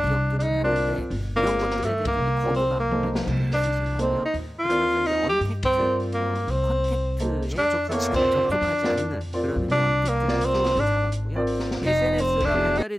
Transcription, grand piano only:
X:1
M:3/4
L:1/8
Q:"Swing" 1/4=168
K:Cdor
V:1 name="Grand piano"
z3 [CFBd]3 | z [CFBd]3 z2 | z [CFBd] z2 [B,EAc]2- | [B,EAc] z3 [B,EAc] z |
z2 [CFBd]3 z | z2 [CFBd]3 z | z4 [B,EAc] z | [K:Fdor] z2 [=B,=E=A_d] [CF_B=d]2 z |
z [CFBd] z2 [CFBd]2- | [CFBd] z2 [CFBd]3 | z3 [CFBd]3 | z4 [_G,=B,=EA] [F,_B,_E=G] |]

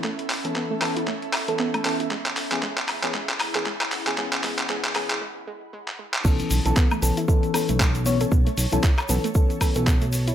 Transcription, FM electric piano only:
X:1
M:4/4
L:1/16
Q:"Swing 16ths" 1/4=116
K:F#m
V:1 name="FM electric piano"
z3 [E,B,CA]3 [E,B,CA]2 z3 [E,B,CA]3 [E,B,CA]2 | z3 [E,B,CG] z3 [E,B,CG] z3 [E,B,CG] z3 [E,B,CG] | [E,B,CG]2 [E,B,CG]2 [E,B,CG]2 [E,B,CG]2 z8 | [E,B,CA]3 [E,B,CA]3 [E,B,CA]2 [E,B,CA]2 [E,B,CA]4 [E,B,Cc] [E,B,Cc] |
z3 [E,B,CA] z2 [E,B,CA] z [E,B,CA]2 [E,B,CA] [E,B,CA]2 z3 |]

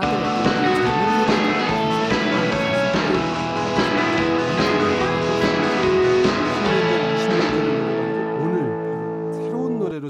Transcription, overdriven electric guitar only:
X:1
M:4/4
L:1/16
Q:1/4=145
K:A
V:1 name="Overdriven electric guitar"
[D,A,B,F]3 [A,B,F]3 [D,A,B,F]2 [D,A,B,F]3 [A,B,F]4 [A,B,F] | [E,A,CE]3 [A,CE]3 [E,A,CE]2 [E,A,CE]3 [A,CE]3 [E,G,B,E]2- | [E,G,B,E]3 [G,B,E]3 [E,G,B,E]2 [E,G,B,E]3 [G,B,E]4 [G,B,E] | [E,G,B,E]3 [G,B,E]3 [E,G,B,E]2 [E,G,B,E]3 [G,B,E]4 [G,B,E] |
[A,,E,A,CE]16- | [A,,E,A,CE]16 |]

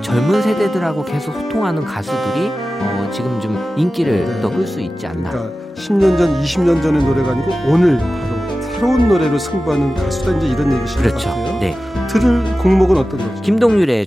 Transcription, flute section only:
X:1
M:4/4
L:1/8
Q:1/4=121
K:Cphr
V:1 name="Flute section"
F4 G4 | G6- G z | _G2 A c B3 z | A2 B6 |
=A8 | A6- A z | G2 A2 G3 z |]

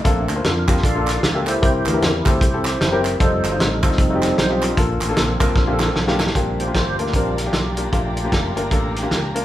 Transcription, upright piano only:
X:1
M:4/4
L:1/16
Q:"Swing" 1/4=152
K:Bb
V:1 name="Upright piano"
[B,DFAdf]2 z [B,DFc]2 z [B,DFG]2 z [B,DFA]3 z [B,DFG]2 z | [C=EGB]2 z [CEGB]2 z [CEGA]2 z [CEGA]3 z [CEGB]2 z | [CEFA]2 z [CEFc]2 z [CEFA]2 z [CEF_G=G]3 z [CEFG]2 z | [B,DFA]2 z [B,DFA]2 z [B,DFB]2 z [B,DFGA]3 z [B,DFG]2 z |
[B,DFG]2 z [B,DFG]2 z [B,DFB] z [B,DFB]2 z [B,DFG]2 z [B,DFG] z | [B,DFG]2 z [B,DFG]2 z [B,DFB] z [B,DFA]2 z [B,DFG]2 z [B,DFB] z |]
V:2 name="Upright piano" clef=bass
B,,6 z8 z2 | C,6 z8 z2 | z16 | B,,6 z8 z2 |
B,,6 z8 z2 | B,,6 z8 z2 |]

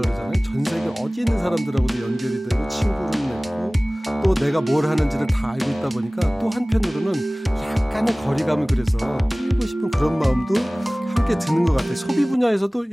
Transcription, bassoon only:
X:1
M:4/4
L:1/8
Q:"Swing 16ths" 1/4=97
K:Gm
V:1 name="Bassoon" clef=bass
G,, z F,, z G,, z3 | D,,3 F,, z D,, z2 | G,, z F,, z G,, z3 | D,,3 F,, z D,, z2 |
G,, z F,, z G,, z3 |]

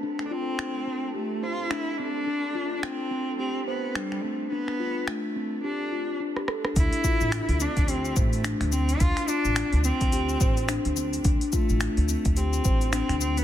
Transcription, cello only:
X:1
M:4/4
L:1/16
Q:"Swing 16ths" 1/4=107
K:Ddor
V:1 name="Cello"
z3/2 D/2 C6 A,2 F2 E3/2 E/2 D2- | D3- D/2 D/2 C4 C2 B,2 G,2 A,2 | B,4 A,4 D4 z4 | E6 D2 C2 A,4 C2 |
F2 D4 C8 z2 | z2 A,6 C4 C2 C B, |]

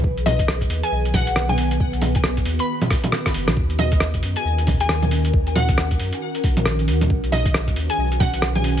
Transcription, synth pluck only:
X:1
M:4/4
L:1/16
Q:"Swing 16ths" 1/4=136
K:D#phr
V:1 name="Synth pluck"
z2 d2 z3 g3 f3 g2 z | z6 z b4 z4 z | z2 d2 z3 g4 g2 z3 | z2 f3 z8 z3 |
z2 d2 z3 g3 f3 g2 z |]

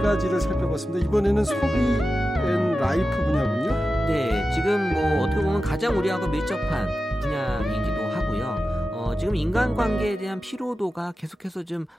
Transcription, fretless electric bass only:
X:1
M:4/4
L:1/16
Q:1/4=123
K:G#m
V:1 name="Fretless electric bass" clef=bass
G,,,2 z G,,, B,,,2 z2 C,,2 C,,2 z D,, G,,, =A,,, | G,,,3 C,, G,,2 z F,, A,,,2 C,,2 G,, z G,,, =A,,, | G,,,2 z G,,, B,,,2 z2 D,, D,, =G,, C,, D,,2 =A,,, z | G,,, z2 G,,,2 z F,,,3 z G,,,2 z F,,, G,,, =A,,, |
G,,, z2 F,,,2 z E,,,3 z F,,,2 G,,,2 =A,,,2 | G,,,2 z12 z2 |]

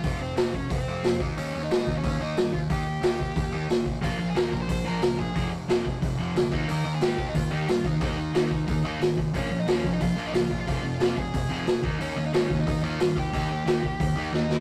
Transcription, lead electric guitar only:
X:1
M:4/4
L:1/16
Q:1/4=180
K:Ebmix
V:1 name="Lead electric guitar"
[Ff]2 [Cc]2 [Cc]2 [Dd]2 [Cc]6 z2 | [Dd]3 [Ee]4 [Dd]3 [Ee]4 [Ff]2 | [Gg]12 z4 | [Ff]3 [Aa] [Bb]3 [cc'] [cc']2 [Bb]4 [Aa]2- |
[Aa]2 z12 z2 | [Bb]3 [Aa] [Gg]3 [Ee] [Ff]2 [Gg]2 [Ff]2 [Ee]2- | [Ee]8- [Ee]2 z6 | [Dd]3 [Ee] [Dd]3 [Ee] [Ff]3 [Ee] [Ff]3 [Ff]- |
[Ff]6 [Aa]8 z2 | [Dd]3 [Ee] [Dd]3 [Ee] [Ee]2 [Ff]4 [Gg]2- | [Gg]12 [Ee]3 z |]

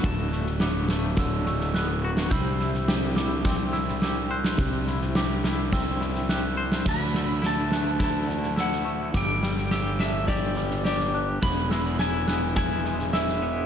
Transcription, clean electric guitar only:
X:1
M:4/4
L:1/8
Q:1/4=105
K:D
V:1 name="Clean electric guitar"
[D,,D,A,B,F] A, B, A, D, A, B, F | =C, E G E =C E G =c | =C, E G E =C E G =c | z D, E A, E D, E A, |
G,, G, G D G G, G D | E,, ^G, E B, E G, E B, |]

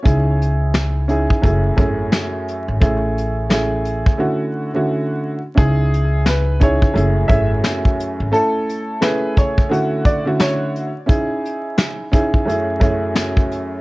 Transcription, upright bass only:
X:1
M:4/4
L:1/16
Q:"Swing 16ths" 1/4=87
K:C#m
V:1 name="Upright bass" clef=bass
C,,6- C,, z F,,,2 G,,,2 z3 G,,, | A,,,6- A,,, z8 z | C,,6- C,, z F,,,2 G,,,2 z3 G,,, | z16 |
z16 |]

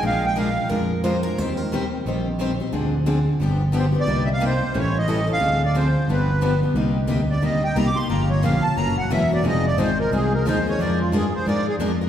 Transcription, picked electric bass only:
X:1
M:4/4
L:1/8
Q:"Swing" 1/4=179
K:Cm
V:1 name="Picked electric bass" clef=bass
B,,,4 F,,4 | E,,4 B,,,4 | D,,4 G,,,4 | C,,4 =A,,,4 |
D,,4 G,,,4 | C,,2 D,,2 E,, z C,, z | G,,,2 B,,, z ^F,,,2 =E,,,2 | F,,,2 A,,,2 C,,2 E,,2 |
F,,2 G,, z A,,2 F,,2 |]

